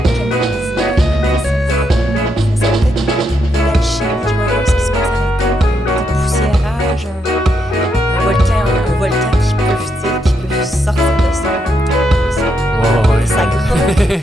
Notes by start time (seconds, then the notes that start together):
0.04 A#1 A#4, kick, snare, closed hi-hat
0.31 B3 D#4 F#4 B4 D#5, closed hi-hat
0.41 snare
0.52 F#1, muted clean electric guitar stroke, closed hi-hat
0.77 B3 D#4 F#4 B4 C#5 D#5, snare, closed hi-hat
0.81 F#4
0.97 C#2 D#5, muted clean electric guitar stroke, kick, snare, closed hi-hat
1.23 B3 D#4 F#4 B4 D#5, closed hi-hat
1.44 C#2 C#5, closed hi-hat
1.69 G#3 C#4 E4 G#4 B4 C#5 E5, closed hi-hat
1.90 A#1 C#5, kick, snare, closed hi-hat
2.15 G#3 C#4 E4 G#4 C#5 E5, closed hi-hat
2.36 G#1, muted clean electric guitar stroke, snare
2.61 G#3 C#4 E4 G#4 C#5 E5, snare
2.73 snare
2.82 B1, muted clean electric guitar stroke, kick
2.96 snare
3.08 G#3 C#4 E4 G#4 C#5 E5, snare
3.19 snare
3.29 C#2, closed hi-hat
3.54 G#3 C#4 E4 G#4 C#5 E5, closed hi-hat
3.74 A#1, kick, cross-stick, closed hi-hat
4.00 G#3 C#4 D#4 E4 G#4 C#5 E5, closed hi-hat
4.04 F#4
4.21 G#1 E4 G#4 C#5 E5, closed hi-hat
4.46 G#3 C#4 E4 G#4 B4 C#5 E5, closed hi-hat
4.68 E1, muted clean electric guitar stroke, kick, cross-stick, closed hi-hat
4.93 G#3 C#4 E4 F#4 G#4 A#4 C#5 E5, closed hi-hat
5.15 F#1, closed hi-hat
5.39 A#3 C#4 D#4 F#4 A#4 C#5, closed hi-hat
5.61 A#1 C#4 G#4, kick, cross-stick, closed hi-hat
5.86 A#3 C#4 D#4 F#4 A#4 C#5, closed hi-hat
6.07 C#2 A#4 C#5, muted clean electric guitar stroke, closed hi-hat
6.32 A#3 C#4 F#4 A#4 C#5, closed hi-hat
6.53 C#2, muted clean electric guitar stroke, kick, cross-stick, closed hi-hat
6.79 A#3 C#4 F#4 A#4 C#5, closed hi-hat
7.00 D#2, closed hi-hat
7.25 A#3 D#4 F#4 A#4 D#5, closed hi-hat
7.46 F#2, kick, cross-stick, closed hi-hat
7.70 A#3 D#4 E4 F#4 G#4 A#4 D#5, closed hi-hat
7.75 F#4
7.83 cross-stick
7.92 A#1 F#4 A#4 D#5, muted clean electric guitar stroke, closed hi-hat
8.17 A#3 D#4 F#4 A#4 C#5 D#5, closed hi-hat
8.22 F#4
8.40 F#1, muted clean electric guitar stroke, kick, cross-stick, closed hi-hat
8.65 A#3 D#4 F#4 G#4 A#4 B4 D#5, closed hi-hat
8.85 B1 D#4 G#4, closed hi-hat
9.11 B3 D#4 F#4 B4 D#5, closed hi-hat
9.33 G#1 D#4 G#4, kick, cross-stick, closed hi-hat
9.58 B3 D#4 F#4 B4 D#5, closed hi-hat
9.69 cross-stick
9.79 F#1 B4 D#5, muted clean electric guitar stroke, closed hi-hat
10.04 B3 D#4 F#4 B4 D#5, closed hi-hat
10.26 B1, muted clean electric guitar stroke, kick, cross-stick, closed hi-hat
10.50 B3 D#4 F#4 B4 D#5, closed hi-hat
10.72 C#2, closed hi-hat
10.96 G#3 C#4 E4 G#4 C#5, closed hi-hat
11.19 D#2, kick, cross-stick, closed hi-hat
11.43 G#3 C#4 D#4 E4 F#4 G#4 C#5, closed hi-hat
11.64 C#2 E4 G#4 C#5, muted clean electric guitar stroke, closed hi-hat
11.89 G#3 C#4 E4 G#4 C#5, cross-stick, closed hi-hat
11.93 B4
12.11 E1, muted clean electric guitar stroke, kick, cross-stick, closed hi-hat
12.36 G#3 C#4 E4 F#4 G#4 A#4 C#5, closed hi-hat
12.57 F#1, closed hi-hat
12.82 A#3 C#4 D#4 F#4 A#4 C#5, closed hi-hat
12.87 F#4
13.04 A#1 C#4, kick, cross-stick, closed hi-hat
13.09 G#4
13.30 A#3 C#4 D#4 F#4 A#4 C#5, closed hi-hat
13.51 C#2 A#4 C#5, muted clean electric guitar stroke, closed hi-hat
13.76 A#3 C#4 F#4 A#4 C#5, closed hi-hat
13.96 A#1, muted clean electric guitar stroke, kick, cross-stick, closed hi-hat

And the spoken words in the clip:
Moi, j'aime beaucoup les images, là, mais c'est, ça serait peut-être une alchimie joyeuse qui se passe à l'interne, hein, un dépoussiérage, un, un volcan, Mhm. un volcan qui peut, qui peut sortir de son, de son, Ouais, ouais, de sa grotte,